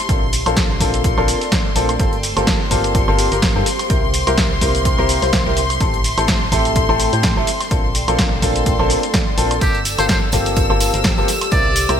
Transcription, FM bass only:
0.09 A#1
0.46 A#1
0.80 A#1
1.18 A#1
1.76 A#1
1.99 G1
2.37 G1
2.71 G1
3.08 G1
3.32 G1
3.56 G2
3.90 C2
4.27 C2
4.61 C2
4.99 C2
5.22 C2
5.46 C2
5.80 A1
6.18 A1
6.52 A1
6.89 A1
7.13 A2
7.37 A1
7.71 A#1
8.08 A#1
8.42 A#1
8.80 A#1
9.38 A#1
9.61 G1
9.99 G1
10.33 G1
10.70 G1
10.94 G1
11.18 G1
11.52 C2
11.89 C2

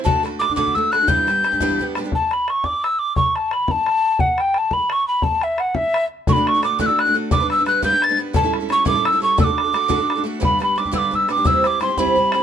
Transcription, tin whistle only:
0.05 A5
0.39 D6
0.56 D6
0.75 E6
0.92 F#6
1.08 G6
2.15 A5
2.33 B5
2.50 C#6
2.65 D6
2.84 E6
2.99 D6
3.16 C#6
3.36 A5
3.53 B5
3.68 A5 B5
4.20 F#5
4.41 G5
4.58 A5
4.73 B5
4.93 C#6
5.08 B5
5.24 A5
5.43 E5
5.60 F#5
5.76 E5
6.29 B5 C#6
6.48 C#6
6.64 D6
6.81 F#6
6.86 E6
7.00 F#6
7.32 D6
7.51 E6
7.67 F#6
7.84 G6
8.04 A6
8.36 A5
8.72 C#6
8.87 D6
9.06 E6
9.23 C#6
9.40 D6 E6
10.45 B5
10.63 B5
10.78 D6
10.95 D6 E6
11.15 E6
11.31 D6
11.47 E6
11.67 D6
11.82 C6
11.98 B5

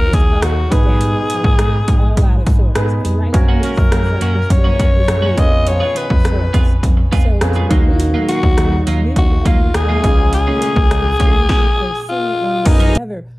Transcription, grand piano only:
Already playing: D#3 D#4 F#4 A#4 F5
0.70 G#2 B3 D#4 G#4 B4
2.75 B3 D#4 G#4 B4
3.33 A#3 C#4 F#4 A#4
5.37 B3 C#4 F4 G#4
7.41 B3 C#4 F4 G#4
7.69 D#3 A#3 D#4 F#4 F5
10.02 C#3 G#3 C#4 F4 G#4
12.65 B3 D#4 G#4 A#4

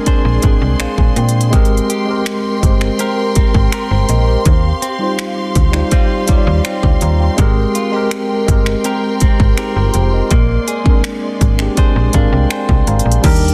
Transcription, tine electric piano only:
Already playing: G#3 C4 D4 A#4
0.41 G#3 C4 D4 D5
0.46 G#4
0.81 F5
0.99 G#5
1.17 G5
1.51 G#3 C4 G4
1.55 A#4
2.06 G#3 C4 G4
2.11 A#4
2.61 G#3 C4 G4
2.66 C5
3.91 G4 C5
4.09 A#4 D#5
4.28 G4 C5
4.99 G3 D#4 F4
5.03 C5
5.72 G3 D#4 F4
5.76 C5
6.26 G3 D#4 F4
6.31 C#5
6.38 D5
6.66 G5
7.02 F5 A#5
7.20 D5 G5
7.36 G#3 C4 G4
7.41 A#4
7.92 G#3 C4 G4
7.96 A#4
8.46 G#3 C4 G4
8.51 A#4
9.58 D#4 G#4
9.77 F4 A#4
9.95 G4 C5
10.14 A#4 D#5
10.84 G#3 C4 D4
10.89 A#4
11.57 G#3 C4 D4
11.62 G4
12.12 G#3 C4 D4 F5
12.17 A#4
12.32 G5
12.51 D5 G#5
12.87 C5 F5 A#5
13.06 G#4 D5
13.21 G3 D4 D#4
13.26 A#4

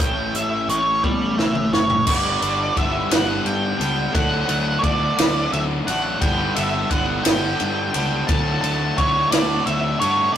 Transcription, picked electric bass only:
0.00 A1
0.35 A1
0.69 A1
1.04 A1
1.38 A1
1.73 F#1
2.07 G1
2.42 G1
2.77 G1
3.11 G1
3.45 G2
3.80 C#2
4.15 D2
4.49 D2
4.83 D2
5.19 D2
5.52 D2
5.87 A1
6.22 G1
6.56 G1
6.91 G1
7.26 G1
7.61 G2
7.95 C#2
8.29 D2
8.63 D2
8.98 D2
9.33 D2
9.67 D2
10.01 G2

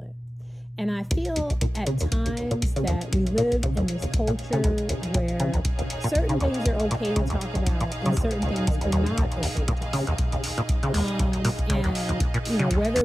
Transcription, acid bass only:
1.11 D#2
1.36 D#2
1.61 A#2
1.87 C#3
2.01 D#2
2.26 D#2
2.51 A#2
2.76 C#3
2.87 D#2
3.13 D#2
3.38 A#2
3.63 C#3
3.77 D#2
4.02 D#2
4.27 A#2
4.53 C#3
4.64 D#2
4.89 D#2
5.14 A#2
5.40 C#3
5.54 D#2
5.79 D#2
6.04 A#2
6.29 C#3
6.41 D#2
6.66 D#2
6.91 A#2
7.16 C#3
7.30 D#2
7.55 D#2
7.81 A#2
8.06 C#3
8.17 D#2
8.42 C#2
8.67 D#3
8.81 D#2
8.93 D#2
9.07 G#2
9.18 D#2
9.43 D#2
9.68 A#2
9.93 C#3
10.07 D#2
10.33 D#2
10.58 A#2
10.83 C#3
10.94 D#2
11.19 D#2
11.45 A#2
11.70 C#3
11.84 D#2
12.09 D#2
12.34 A#2
12.59 C#3
12.71 D#2
12.96 D#2

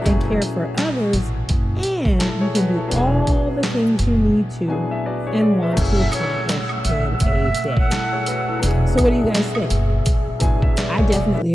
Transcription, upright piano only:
Already playing: B4 E5
0.01 F#3 A3
0.06 C#4 E4
0.10 G#4
2.19 E4 A4
2.41 G#4 C#5
2.56 F#4 B4
2.76 E4 A4
2.88 F#3 B3
2.92 D4 E4
2.96 G#4
4.68 F#3 B3 D4 E4 G#5
4.72 G#4
4.91 E5
5.06 F#4 B4 D5
5.27 G#4 C#5
5.41 G#4 D5
5.62 B4 E5
5.73 F#3 A3
5.77 C#4 E4
5.81 G#4
7.90 E4 A4
8.12 G#4 C#5
8.28 F#4 B4
8.48 E4 A4
8.59 F#3 B3
8.63 D4 E4
8.67 G#4
10.39 F#3 B3 D4 E4 G#5
10.43 G#4
10.63 E5
10.77 F#4 B4 D5
10.98 G#4 C#5
11.12 G#4 D5
11.34 B4 E5

